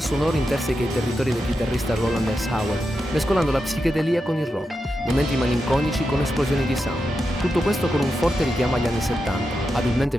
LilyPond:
<<
  \new Staff \with { instrumentName = "Lead electric guitar" } { \time 4/4 \key c \mixolydian \tempo 4 = 143 d''4. r2 r8 | r8 a'16 c''8. c''8 d''2~ | d''2. f''4 | e''8. d''8~ d''32 a'32 c''8 e''8. d''8. c''8 |
c''8. d''8. c''8 \tuplet 3/2 { c''4~ c''16 c''16 } d''4 | f''8 f''8 g''4 f''4 d''4 | }
  \new Staff \with { instrumentName = "Distorted electric guitar" } { \clef bass \time 4/4 \key c \mixolydian <d, a, d>4 <c g c'>4 <d, a, d>8 <d, a,>8 <c g c'>4 | <d, a, d>4 <c g c'>4 <d, a, d>8 <d, a,>8 <c g c'>4 | r1 | <c g c'>4. <c g c'>4. <c g c'>4 |
<f, c f>4. <f, c f>4. <f, c f>8 <d, a, d>8~ | <d, a, d>4 <d, a, d>4. <d, a, d>4 r8 | }
  \new Staff \with { instrumentName = "Overdriven electric guitar" } { \clef bass \time 4/4 \key c \mixolydian <d, a, d>4 <c g c'>4 <d, a, d>8 <d, a,>8 <c g c'>4 | <d, a, d>4 <c g c'>4 <d, a, d>8 <d, a,>8 <c g c'>4 | r1 | <c g c'>2~ <c g c'>8 <c g c'>8 <c g c'>4 |
<f, c f>2~ <f, c f>8 <f, c f>8 <f, c f>8 <d, a, d>8~ | <d, a, d>2 <d, a, d>8 <d, a, d>4 r8 | }
  \new Staff \with { instrumentName = "Picked electric bass" } { \clef bass \time 4/4 \key c \mixolydian d,,4 c,4 d,,8 d,,8 c,4 | d,,4 c,4 d,,8 d,,8 c,4 | r1 | c,8 c,8 c,4 c,8 c,8 c,8 g,,8 |
f,,8 f,,8 f,,8 f,,8 f,,8 f,,8 f,,8 d,,8 | d,,8 d,,8 d,,4 d,,8 d,,8 d,,8 d,,8 | }
  \new DrumStaff \with { instrumentName = "Drums" } \drummode { \time 4/4 <hh bd>8 hh8 <hh sn>8 <hh bd>8 hh8 hh8 <hh sn>8 <hh bd>8 | <hh bd>8 hh8 <hh sn>16 sn16 <hh bd>8 hh8 hh8 <hh sn>8 <hh bd>8 | <cymc bd>4 r4 r4 r4 | <cymc bd>4 <cymc sn>8 bd16 bd16 <cymc bd>4 <cymc sn>4 |
<cymc bd>4 <cymc sn>8 bd16 bd16 <cymc bd>4 <cymc sn>8 <cymc bd>8 | cymc4 <cymc sn>8 bd16 bd16 <cymc bd>4 <cymc sn>4 | }
>>